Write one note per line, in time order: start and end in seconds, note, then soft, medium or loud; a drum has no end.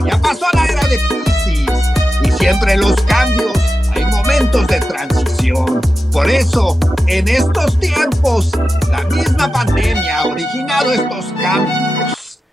0.12 0.23 F#2 medium
0.12 kick loud
0.12 cross-stick medium
0.12 shaker medium
0.25 cross-stick medium
0.25 high timbale medium
0.25 shaker medium
0.41 shaker medium
0.53 0.79 A1 medium
0.53 0.66 B3 medium
0.53 0.66 D4 medium
0.53 0.66 E4 medium
0.53 0.66 G4 loud
0.53 kick medium
0.53 shaker soft
0.69 cross-stick medium
0.69 high timbale medium
0.69 shaker medium
0.82 1.07 B1 loud
0.82 1.07 D#5 loud
0.82 kick loud
0.82 shaker medium
0.98 shaker medium
0.98 shaker soft
1.10 1.23 B3 medium
1.10 1.23 D#4 medium
1.10 1.23 F#4 medium
1.10 1.23 A4 medium
1.10 cross-stick medium
1.10 shaker medium
1.26 1.63 A1 medium
1.26 1.37 E5 medium
1.26 kick medium
1.26 shaker medium
1.39 shaker medium
1.55 shaker soft
1.67 1.93 B1 medium
1.67 1.80 B3 medium
1.67 1.80 D#4 medium
1.67 1.80 F#4 medium
1.67 1.80 B4 medium
1.67 1.81 F#5 medium
1.67 cross-stick medium
1.67 shaker soft
1.83 shaker medium
1.96 2.36 B1 loud
1.96 2.10 D#5 medium
1.96 kick medium
1.96 shaker medium
2.12 shaker soft
2.12 shaker medium
2.24 2.37 B3 medium
2.24 2.37 D#4 medium
2.24 2.37 F#4 medium
2.24 2.38 A4 medium
2.24 kick medium
2.24 shaker medium
2.24 shaker soft
2.40 2.77 A1 medium
2.40 2.52 G5 medium
2.40 kick loud
2.40 cross-stick medium
2.40 shaker medium
2.53 shaker medium
2.69 shaker medium
2.81 3.07 B1 medium
2.81 2.94 B3 medium
2.81 2.94 D#4 medium
2.81 2.95 F#4 medium
2.81 2.95 A4 loud
2.81 shaker soft
2.97 cross-stick loud
2.97 shaker medium
3.10 3.36 B1 loud
3.10 3.35 D#5 loud
3.10 kick loud
3.10 shaker medium
3.26 shaker medium
3.26 shaker soft
3.38 3.51 B3 medium
3.38 3.52 D#4 medium
3.38 3.52 F#4 medium
3.38 3.52 A4 medium
3.38 cross-stick medium
3.38 shaker medium
3.38 shaker soft
3.55 3.91 B1 medium
3.55 3.66 E5 medium
3.55 kick medium
3.55 shaker medium
3.67 shaker medium
3.83 shaker soft
3.83 shaker medium
3.96 4.22 A1 medium
3.96 4.09 B3 medium
3.96 4.09 D#4 medium
3.96 4.09 F#4 medium
3.96 4.09 B4 medium
3.96 4.10 F#5 medium
3.96 cross-stick medium
3.96 shaker soft
4.12 shaker medium
4.24 4.64 B1 medium
4.24 4.39 D#5 medium
4.24 shaker medium
4.41 cross-stick medium
4.41 shaker medium
4.41 shaker soft
4.53 4.66 B3 medium
4.53 4.66 D#4 medium
4.53 4.66 F#4 medium
4.53 4.66 A4 medium
4.53 shaker medium
4.53 shaker soft
4.69 4.80 C2 loud
4.69 4.80 F#5 medium
4.69 kick loud
4.69 cross-stick medium
4.69 shaker medium
4.81 cross-stick medium
4.81 high timbale medium
4.81 shaker medium
4.98 shaker medium
5.10 5.36 D#2 medium
5.10 5.23 B3 medium
5.10 5.23 D#4 medium
5.10 5.23 F#4 medium
5.10 5.23 A4 loud
5.10 kick medium
5.10 shaker soft
5.10 shaker medium
5.26 cross-stick loud
5.26 high timbale medium
5.26 shaker medium
5.39 5.64 E2 loud
5.39 kick loud
5.39 shaker medium
5.55 shaker soft
5.67 5.80 B3 medium
5.67 5.80 D4 medium
5.67 5.80 E4 medium
5.67 5.80 G4 loud
5.67 cross-stick medium
5.67 shaker medium
5.67 shaker soft
5.83 6.26 D2 medium
5.83 kick medium
5.83 shaker medium
5.96 shaker medium
6.12 shaker soft
6.12 shaker medium
6.24 6.50 E2 medium
6.24 6.37 B3 medium
6.24 6.37 D4 medium
6.24 6.37 E4 medium
6.24 6.38 G4 loud
6.24 cross-stick medium
6.24 shaker soft
6.41 shaker medium
6.53 6.93 E2 loud
6.53 kick medium
6.53 shaker medium
6.69 shaker soft
6.81 6.94 B3 medium
6.81 6.94 D4 medium
6.81 6.95 E4 medium
6.81 6.95 F#4 loud
6.81 kick medium
6.81 shaker medium
6.98 7.35 D2 medium
6.98 kick medium
6.98 cross-stick medium
6.98 shaker medium
7.10 shaker medium
7.26 shaker medium
7.39 7.64 E2 medium
7.39 7.52 B3 medium
7.39 7.52 D4 medium
7.39 7.52 E4 medium
7.39 7.52 G4 loud
7.39 shaker soft
7.55 cross-stick loud
7.55 shaker medium
7.68 7.93 E2 loud
7.68 kick loud
7.68 shaker medium
7.84 shaker medium
7.84 shaker soft
7.96 8.09 B3 medium
7.96 8.09 D4 medium
7.96 8.09 E4 medium
7.96 8.09 A4 loud
7.96 cross-stick medium
7.96 shaker medium
7.96 shaker soft
8.12 8.49 E2 medium
8.12 kick medium
8.12 shaker medium
8.25 shaker medium
8.41 shaker soft
8.41 shaker medium
8.53 8.79 D2 medium
8.53 8.66 B3 medium
8.53 8.66 D4 medium
8.53 8.66 E4 medium
8.53 8.66 G4 loud
8.53 8.80 E5 medium
8.53 cross-stick medium
8.53 shaker soft
8.69 shaker medium
8.82 9.21 E2 loud
8.82 9.08 D5 medium
8.82 kick medium
8.82 shaker medium
8.98 cross-stick loud
8.98 shaker soft
9.10 9.23 B3 medium
9.10 9.23 D4 medium
9.10 9.23 E4 medium
9.10 9.23 G4 loud
9.10 9.37 F#5 medium
9.10 shaker medium
9.26 9.38 F#2 medium
9.26 kick medium
9.26 cross-stick medium
9.26 shaker medium
9.39 9.65 G5 medium
9.39 high tom medium
9.39 high timbale medium
9.39 shaker medium
9.55 mid tom medium
9.55 shaker medium
9.67 9.93 A1 medium
9.67 9.80 B3 medium
9.67 9.80 D4 medium
9.67 9.80 E4 medium
9.67 9.80 G4 loud
9.67 9.94 A5 medium
9.67 mid tom medium
9.67 shaker soft
9.83 floor tom medium
9.83 high timbale medium
9.83 shaker medium
9.96 12.14 D#3 medium
9.96 12.14 F#3 medium
9.96 12.14 A3 medium
9.96 12.14 B3 medium
9.96 12.14 F#4 medium
9.96 10.21 F#5 loud
10.24 10.37 B3 medium
10.24 10.37 D#4 medium
10.24 10.37 F#4 medium
10.24 10.37 A4 medium
10.24 10.37 B4 medium
10.41 10.52 F#5 medium
10.69 10.80 E5 medium
10.81 10.88 A4 medium
10.81 10.88 B4 medium
10.81 10.96 F#5 medium
10.97 11.07 B3 medium
10.97 11.08 D#4 medium
10.97 11.08 F#4 medium
10.97 11.08 A4 medium
10.97 11.08 B4 medium
11.38 11.45 A4 medium
11.38 11.45 B4 medium
11.38 11.53 A5 medium
11.54 11.65 B3 medium
11.54 11.65 D#4 medium
11.54 11.65 F#4 medium
11.54 11.65 A4 medium
11.54 11.65 B4 medium
11.67 12.09 F#5 medium
11.95 12.02 A4 medium
11.95 12.02 B4 medium